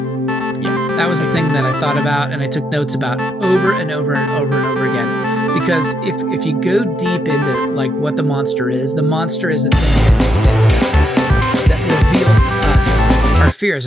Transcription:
<<
  \new Staff \with { instrumentName = "Analog synth pad" } { \time 4/4 \key a \minor \tempo 4 = 124 << { g'1 | a'1~ | a'1~ | a'1~ |
a'1 | g'1~ | g'1 | } \\ { <c a c'>1~ | <c a c'>1~ | <c a c'>1~ | <c a c'>1~ |
<c a c'>1 | <c b'>1~ | <c b'>1 | } >> }
  \new Staff \with { instrumentName = "Transistor combo organ" } { \time 4/4 \key a \minor r8 a16 a16 r16 g16 c'16 g4 a16 a16 d'16 e'16 c'16 | a16 r2 r16 a16 r16 a16 g16 c'16 r16 | r8 a16 a16 r16 g16 c'16 g4 a16 a16 d'16 e'16 c'16 | a16 r2 r16 a16 r16 a16 g16 c'16 r16 |
r1 | a16 r2 r16 a16 r16 a16 g16 c'16 r16 | r8 a16 a16 r16 g16 c'16 g4 a16 a16 d'16 e'16 c'16 | }
  \new Staff \with { instrumentName = "Detuned saw bass" } { \clef bass \time 4/4 \key a \minor r1 | r1 | r1 | r1 |
r1 | a,,4~ a,,16 a,8. a,,16 r16 d,16 r8 a,,16 r8 | r4 r16 a,16 r8 g,,16 r16 a,,4 e,16 r16 | }
  \new DrumStaff \with { instrumentName = "Drums" } \drummode { \time 4/4 r4 r4 r4 r4 | r4 r4 r4 r4 | r4 r4 r4 r4 | r4 r4 r4 r4 |
r4 r4 r4 r4 | <cymc bd cymr>8 <cymr sn>16 bd16 <cymr sn>8 <bd cymr>8 cymr16 sn16 cymr8 <cymr sn>16 bd16 cymr16 sn16 | <bd cymr>8 <cymr sn>16 bd16 <cymr sn>8 <bd cymr>8 cymr16 bd16 <cymr sn>8 <cymr sn>16 sn16 cymr16 sn16 | }
>>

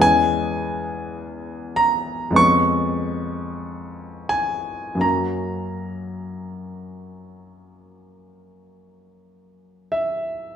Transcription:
<<
  \new Staff \with { instrumentName = "Grand piano" } { \time 4/4 \key fis \mixolydian \tempo 4 = 44 gis''4. ais''8 cis'''4. gis''8 | ais''2.~ ais''8 e''8 | }
  \new Staff \with { instrumentName = "Grand piano" } { \time 4/4 \key fis \mixolydian <e, gis b cis'>2 <eis, gis b cis'>2 | <fis, fis ais cis'>1 | }
>>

